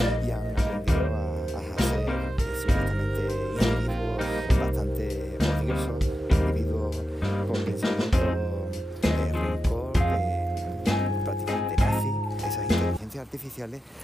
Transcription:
Already playing: fingered electric bass A#1, clean electric guitar D#4, tonewheel organ D#4 G4 A#4 C5
0.00 clean electric guitar G3 A#3 D#5
0.57 clean electric guitar G3 A#3 D#4, kick, snare, closed hi-hat
0.87 fingered electric bass D#2, clean electric guitar C3 G3 A#3 D#4, tonewheel organ D#4 G4 A#4 C5, kick, closed hi-hat
0.94 clean electric guitar C5
1.48 closed hi-hat
1.77 fingered electric bass C2, clean electric guitar G3 A#3 D#4, harmonica A#4 C5 D#5, snare, closed hi-hat
2.07 clean electric guitar C3 G3 A#3 D#4, harmonica C5
2.38 harmonica A#4, kick, closed hi-hat
2.68 fingered electric bass G1, clean electric guitar C3 G3 A#3 D#4, kick, closed hi-hat
3.29 harmonica C5, closed hi-hat
3.58 fingered electric bass A#1, clean electric guitar G3 A#3 D#4, harmonica A#4, snare, closed hi-hat
3.88 harmonica C4 F4
4.18 clean electric guitar G3 A#3 D#4, harmonica A#3 C4 D#4, closed hi-hat
4.48 fingered electric bass C2, clean electric guitar C3 G3 A#3 D#4, tonewheel organ D#4 G4 A#4 C5, kick, closed hi-hat
5.10 closed hi-hat
5.40 fingered electric bass D2, clean electric guitar G3 A#3 D#4, snare, closed hi-hat
5.68 clean electric guitar C3 G3 A#3 D#4
6.01 kick, closed hi-hat
6.30 fingered electric bass D#2, clean electric guitar C3 G3 A#3 D#4, kick, closed hi-hat
6.92 closed hi-hat
7.22 fingered electric bass G2, clean electric guitar G3 A#3 D#4, snare
7.53 snare
7.67 mid tom
7.83 clean electric guitar G3 A#3 D#4, snare
7.99 snare
8.12 fingered electric bass F2, clean electric guitar F3 C4 D#4 G#4, tonewheel organ A3 C#4 E4 F#4, kick, closed hi-hat
8.18 clean electric guitar C5
8.44 tonewheel organ D#4 F4 G#4 C5
8.73 closed hi-hat
9.02 fingered electric bass D#2, clean electric guitar C4 D#4 G#4, snare, closed hi-hat
9.11 clean electric guitar D#5
9.34 clean electric guitar F3 C4 D#4 G#4
9.64 kick, closed hi-hat
9.94 fingered electric bass F2, clean electric guitar F3 C4 D#4 G#4, kick, closed hi-hat
10.00 clean electric guitar F5
10.57 closed hi-hat
10.85 fingered electric bass G2, clean electric guitar D#4 G#4, snare, closed hi-hat
10.90 clean electric guitar C4 G#5
11.47 clean electric guitar C4 D#4 G#4, snare, closed hi-hat
11.53 clean electric guitar G#5
11.78 fingered electric bass G#2, clean electric guitar F3 C4 D#4 G#4, tonewheel organ D#4 F4 G#4 C5, kick, closed hi-hat
11.82 clean electric guitar A#5
12.28 clean electric guitar G#5
12.39 closed hi-hat
12.43 clean electric guitar G#5
12.69 fingered electric bass F2, clean electric guitar D#4 G#4, snare, closed hi-hat
12.73 clean electric guitar C4

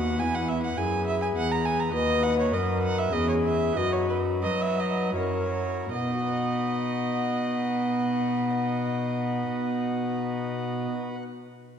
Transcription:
Already playing: pipe organ D#2 B3 F#4 B4, cello D#2, flute F#4, violin F#5
0.16 cello E2, pipe organ B3 E4 B4, flute E4, violin G#5
0.21 pipe organ E2
0.35 violin F#5
0.48 violin E5
0.63 violin F#5
0.77 cello F#2, pipe organ F#2, flute G#4, violin G#5
1.07 violin E5
1.22 violin G#5
1.36 pipe organ E2, cello E2, violin F#5
1.51 violin A#5
1.65 violin G#5
1.80 violin A#5
1.89 pipe organ D#4 F#4 B4
1.93 pipe organ D#2, cello D#2, flute B4, violin D#5
2.23 violin F#5
2.39 violin C#5
2.52 cello F#2, pipe organ F#2, flute A#4, violin D#5
2.83 violin F#5
2.98 violin E5
3.08 pipe organ C#4 G#4 B4
3.12 pipe organ E2, cello E2, flute G#4, violin D#5
3.29 violin C#5
3.45 violin E5
3.72 pipe organ D#4 F#4 B4
3.76 pipe organ F#2, cello F#2, flute F#4, violin D#5
3.92 violin C#5
4.09 violin B4
4.43 pipe organ F#3, cello F#3, flute B4, violin D#5
4.61 violin E5
4.79 violin D#5
5.10 pipe organ E4 F#4 A#4
5.15 pipe organ F#2, cello F#2, flute A#4, violin C#5
5.92 cello B2, pipe organ B2, violin D#5, flute F#5
6.00 pipe organ B3
6.07 pipe organ D#4
6.14 pipe organ F#4
6.20 pipe organ B4
6.28 pipe organ F#5

